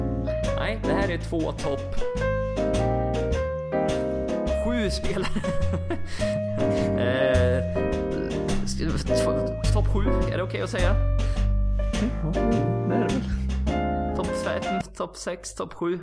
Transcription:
0.00 0.41 A#1 medium
0.00 0.21 G#3 medium
0.00 0.21 C4 medium
0.00 0.22 C#4 medium
0.00 0.21 F4 medium
0.27 0.44 D#5 medium
0.43 0.99 G1 medium
0.43 snare medium
0.43 hi-hat pedal medium
0.48 0.70 C#5 medium
0.83 0.99 G3 medium
0.83 0.99 B3 medium
0.83 1.00 C#4 medium
0.83 0.99 E4 medium
0.83 snare soft
1.00 1.56 A1 medium
1.00 brush sweep soft
1.00 snare soft
1.20 snare soft
1.39 snare soft
1.57 1.95 F#1 medium
1.57 snare medium
1.57 hi-hat pedal medium
1.64 2.00 C#5 medium
1.77 snare soft
1.97 muted upright bass stroke soft
1.97 snare soft
2.01 2.17 B4 medium
2.15 2.71 G#1 medium
2.15 brush sweep medium
2.15 snare soft
2.21 2.57 C5 loud
2.56 3.28 G3 medium
2.56 3.28 A#3 medium
2.56 3.28 C4 medium
2.56 3.28 D#4 medium
2.56 snare soft
2.73 3.29 A#1 medium
2.73 snare medium
2.73 hi-hat pedal medium
2.79 3.15 G4 medium
3.13 3.32 A#4 medium
3.13 snare soft
3.31 3.87 D#2 medium
3.31 brush sweep soft
3.31 snare soft
3.35 3.72 C5 medium
3.72 4.25 G3 medium
3.72 4.25 A#3 medium
3.72 4.25 C4 medium
3.72 4.25 D#4 medium
3.72 3.82 G4 medium
3.88 4.25 C2 medium
3.88 snare medium
3.88 hi-hat pedal medium
4.28 4.44 F3 medium
4.28 4.45 G#3 medium
4.28 4.45 B3 medium
4.28 4.45 D#4 medium
4.28 muted upright bass stroke soft
4.28 snare soft
4.46 5.02 C#2 medium
4.46 5.41 D#5 medium
4.46 brush sweep soft
4.46 snare soft
4.86 kick medium
5.03 5.59 D#2 medium
5.03 snare medium
5.03 hi-hat pedal medium
5.43 6.15 C#5 medium
5.43 snare soft
5.61 6.17 F2 medium
5.61 brush sweep soft
5.61 snare soft
6.19 6.75 G#2 medium
6.19 7.13 D#5 medium
6.19 snare medium
6.19 hi-hat pedal medium
6.59 7.30 G3 medium
6.59 7.31 A#3 medium
6.59 7.31 C#4 medium
6.59 7.31 D#4 medium
6.59 snare soft
6.76 7.13 G2 medium
6.76 brush sweep soft
6.76 snare soft
7.16 7.71 D#5 medium
7.16 muted upright bass stroke soft
7.34 7.90 F2 medium
7.34 snare medium
7.34 hi-hat pedal medium
7.75 8.28 G3 medium
7.75 8.28 A#3 medium
7.75 8.28 C4 medium
7.75 8.29 D#4 medium
7.75 8.46 D#5 medium
7.91 8.47 D#2 medium
7.91 brush sweep medium
7.91 snare soft
8.11 snare soft
8.30 8.48 G3 medium
8.30 8.48 A#3 medium
8.30 8.48 D4 medium
8.30 8.48 F4 medium
8.30 snare soft
8.48 9.04 C2 medium
8.48 snare medium
8.48 hi-hat pedal medium
8.88 snare soft
9.05 9.61 A1 medium
9.05 9.43 G3 medium
9.05 9.43 B3 medium
9.05 9.43 C4 medium
9.05 brush sweep medium
9.05 snare soft
9.09 9.44 D#4 medium
9.09 10.02 D#5 medium
9.63 10.19 G1 medium
9.63 snare medium
9.63 hi-hat pedal medium
10.05 10.20 F#3 medium
10.05 10.20 A3 medium
10.05 10.21 C4 medium
10.05 10.21 E4 medium
10.05 10.77 C#5 medium
10.21 10.77 A1 medium
10.21 brush sweep soft
10.21 snare soft
10.78 11.35 F#1 medium
10.78 snare medium
10.78 hi-hat pedal medium
10.84 11.74 D5 medium
11.19 snare soft
11.36 11.92 G1 medium
11.36 brush sweep medium
11.36 snare soft
11.79 12.31 D5 medium
11.93 12.50 G#1 medium
11.93 snare medium
11.93 hi-hat pedal medium
12.33 12.88 G3 medium
12.33 12.88 A#3 medium
12.33 12.88 D4 medium
12.33 12.88 F4 medium
12.33 13.06 D5 medium
12.33 snare soft
12.51 13.07 A#1 medium
12.51 brush sweep medium
12.51 snare soft
12.90 13.06 G3 medium
12.90 13.07 A#3 medium
12.90 13.07 D4 medium
12.90 13.07 F4 medium
13.08 13.65 C2 medium
13.08 snare medium
13.08 hi-hat pedal medium
13.49 snare soft
13.67 14.23 D2 medium
13.67 14.81 G#3 medium
13.67 14.81 C4 medium
13.67 14.81 D4 medium
13.67 14.81 F4 medium
13.67 14.07 F5 medium
13.67 brush sweep soft
13.67 snare soft
14.09 14.25 G#4 medium
14.23 14.61 F2 medium
14.23 snare soft
14.23 hi-hat pedal medium
14.28 14.65 C5 medium
14.43 snare soft
14.62 14.81 F5 loud
14.62 muted upright bass stroke soft
14.62 snare medium

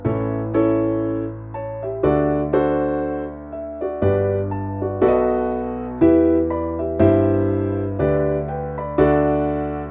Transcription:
0.05 1.99 A1 medium
0.05 1.99 A2 medium
0.05 0.40 C#4 medium
0.05 0.40 E4 medium
0.05 0.40 A4 medium
0.05 0.40 C#5 medium
0.54 1.22 C#4 medium
0.54 1.23 E4 medium
0.54 1.23 A4 medium
0.54 1.23 C#5 medium
1.54 1.82 C#5 medium
1.54 1.81 A5 medium
1.83 2.30 G4 medium
1.83 2.30 E5 medium
2.03 3.98 D2 medium
2.03 3.98 D3 medium
2.03 2.39 D4 medium
2.03 2.39 F#4 medium
2.03 2.39 A4 medium
2.03 2.39 D5 medium
2.53 3.21 D4 medium
2.53 3.22 F#4 medium
2.53 3.22 A4 medium
2.53 3.22 C5 medium
3.52 3.80 E5 medium
3.81 4.29 F#4 soft
3.81 4.00 D5 medium
4.01 4.97 G1 medium
4.01 4.97 G2 medium
4.01 4.37 D4 medium
4.01 4.38 G4 medium
4.01 4.38 B4 medium
4.01 4.38 D5 medium
4.51 4.79 A5 medium
4.82 5.00 F#4 soft
4.82 5.01 D5 medium
5.02 5.97 B1 medium
5.02 5.97 B2 medium
5.02 5.84 F#4 medium
5.02 5.84 A4 medium
5.02 5.84 B4 medium
5.02 5.09 D5 medium
5.08 5.88 D#5 loud
6.01 6.96 E2 medium
6.01 6.96 E3 medium
6.01 6.37 E4 medium
6.01 6.37 G4 medium
6.01 6.37 B4 medium
6.01 6.37 E5 medium
6.50 6.78 D5 medium
6.50 6.78 B5 medium
6.79 6.98 G4 soft
6.79 6.98 E5 medium
6.99 7.95 G1 medium
6.99 7.95 G2 medium
6.99 7.82 E4 medium
6.99 7.83 G4 medium
6.99 7.82 C5 medium
6.99 7.83 E5 medium
7.99 8.94 D2 medium
7.99 8.95 D3 medium
7.99 8.35 D4 medium
7.99 8.35 G4 medium
7.99 8.35 B4 medium
7.99 8.35 D5 medium
8.48 8.77 B4 medium
8.48 8.76 G5 medium
8.78 8.97 D5 medium
8.78 9.25 B5 medium
8.98 9.91 D2 medium
8.98 9.91 D3 medium
8.98 9.81 D4 medium
8.98 9.81 F#4 medium
8.98 9.81 A4 medium
8.98 9.81 D5 medium

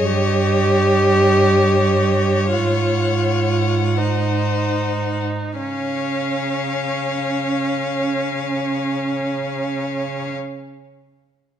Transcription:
0.00 3.99 C#5 soft
0.00 2.49 D#5 soft
0.06 2.55 G2 soft
0.06 2.52 G4 medium
2.52 5.27 G#2 soft
2.52 3.99 F4 soft
2.52 5.22 F#5 soft
3.97 5.58 D#4 soft
3.97 5.26 C5 soft
5.58 10.32 C#3 soft
5.58 10.31 C#4 soft
5.58 10.31 C#5 soft
5.58 10.32 F5 soft

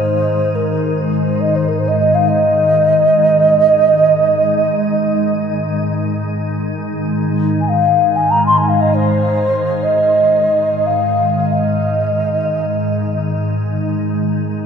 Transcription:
0.00 12.43 G#2 medium
0.00 12.43 D#3 medium
0.00 0.57 C5 medium
0.55 0.99 A#4 medium
1.25 1.42 C5 medium
1.41 1.57 D#5 medium
1.56 1.69 C5 medium
1.68 1.80 A#4 medium
1.79 1.90 C5 medium
1.88 1.99 D#5 medium
1.99 2.16 D#5 medium
2.14 2.30 F5 medium
2.28 6.15 D#5 medium
7.61 7.70 G#5 medium
7.68 8.17 F5 medium
8.16 8.32 G#5 medium
8.31 8.46 A#5 medium
8.46 8.59 C6 medium
8.58 8.70 G#5 medium
8.68 8.82 F5 medium
8.81 8.97 D#5 medium
8.96 9.85 C5 medium
9.83 10.88 D#5 medium
10.86 11.40 F5 medium
11.40 11.53 F5 medium
11.52 13.51 D#5 medium
12.44 14.66 G#2 medium
12.44 14.66 D#3 medium

